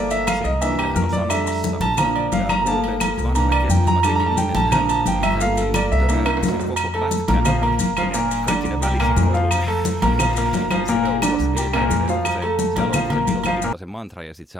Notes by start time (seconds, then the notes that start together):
Already playing: G1 F3 A3 A#3 D5
0.11 E5, high conga, low agogo, maracas
0.27 F5, high conga, low agogo, claves, maracas
0.44 C2 D#5, maracas
0.61 E3 A#3 D4 E5, high conga, low agogo, maracas
0.79 G4, high conga, low agogo, claves
0.96 F2 A#4, high conga, maracas
1.13 D5, high conga, maracas
1.30 G3 A3 D4 E5, high conga, low agogo, claves, maracas
1.46 high conga, low agogo, maracas
1.64 high conga, maracas
1.80 A#1 A5, high conga, low agogo, maracas
1.98 F3 A#3 D4 A#5, high conga, low conga, low agogo, claves, maracas
2.15 D5, high conga, low agogo
2.32 G1 F5, high conga, low agogo, maracas
2.49 A#5, high conga, low agogo, claves, maracas
2.66 F3 A3 A#3 A5, high conga, maracas
2.84 high conga, low agogo
3.00 high conga, low agogo, claves, maracas
3.18 C2, maracas
3.35 E3 A#3 D4 A#5, high conga, low agogo, maracas
3.52 D5, high conga, low agogo, claves
3.69 F2 G5, high conga, maracas
3.87 A#5, high conga, maracas
4.03 G3 A3 D4 A5, high conga, low agogo, claves, maracas
4.16 A#5
4.20 high conga, low agogo
4.26 A5
4.37 G5, high conga, maracas
4.55 A#1 A5, high conga, low agogo, maracas
4.72 F3 A#3 D4 A#5, high conga, low conga, low agogo, claves, maracas
4.89 A5, high conga, low agogo, maracas
5.06 G1 G5, high conga, low agogo, maracas
5.23 E5, high conga, low agogo, claves, maracas
5.40 A3 A#3 F4 F5, high conga, maracas
5.57 A4, high conga, low agogo, maracas
5.74 D5, high conga, low agogo, claves, maracas
5.91 C2 E5, maracas
6.09 A#3 D4 E4, high conga, low agogo, maracas
6.25 high conga, high timbale, low agogo, claves
6.37 high timbale
6.42 F2, high conga, maracas
6.48 low timbale
6.60 low timbale, maracas
6.76 high conga, low agogo, claves, maracas
6.94 A3 A4 A5, high conga, low agogo
7.11 high conga, maracas
7.28 A#1 A#3 A#4 A#5, high conga, low agogo, maracas
7.45 F3 F4 F5, high conga, low conga, low agogo, claves, maracas
7.62 A#3 A#4 A#5, high conga, low agogo
7.79 G1, high conga, low agogo, maracas
7.97 F3 F4 F5, high conga, low agogo, claves, maracas
8.14 A#2 A#3 A#4, high conga, maracas
8.31 high conga, low agogo, maracas
8.48 D3 D4 D5, high conga, low agogo, claves, maracas
8.65 C2, maracas
8.82 G3 G4 G5, high conga, low agogo, maracas
9.00 A#2 A#3 A#4, high conga, low agogo, claves
9.16 F2, high conga, low timbale, maracas
9.33 F3 F4 F5, maracas
9.51 high conga, low agogo, claves, maracas
9.68 A3 A4 A5, high conga, low agogo
9.85 high conga, maracas
10.02 A#1 A#3 A#4 A#5, high conga, low agogo, maracas
10.19 F3 F4 F5, high conga, low conga, low agogo, claves, maracas
10.36 A#3 A#4 A#5, high conga, low agogo, maracas
10.53 G1, high conga, low timbale, low agogo, maracas
10.71 F3 F4 F5, high conga, low agogo, claves, maracas
10.88 A#2 A#3 A#4, high conga, maracas
11.05 high conga, low agogo
11.22 D3 D4 D5, high conga, low agogo, claves, maracas
11.39 C2, maracas
11.56 G3 G4 G5, high conga, low agogo, maracas
11.73 A#2 A#3 A#4, high conga, high timbale, low agogo, claves
11.90 F2, high conga, maracas
12.08 F3 F4 F5, low timbale, maracas
12.25 high conga, low agogo, claves, maracas
12.42 A3 A4 A5, high conga, low agogo
12.59 high conga, maracas
12.76 A#1 A#3 A#4 A#5, high conga, low agogo, maracas
12.93 F3 F4 F5, high conga, low conga, low agogo, claves, maracas
13.10 A#3 A#4 A#5, high conga, low conga, low agogo
13.27 G1, high conga, low agogo, maracas
13.44 F3 F4 F5, high conga, low agogo, claves, maracas
13.62 A#2 A#3 A#4, high conga, maracas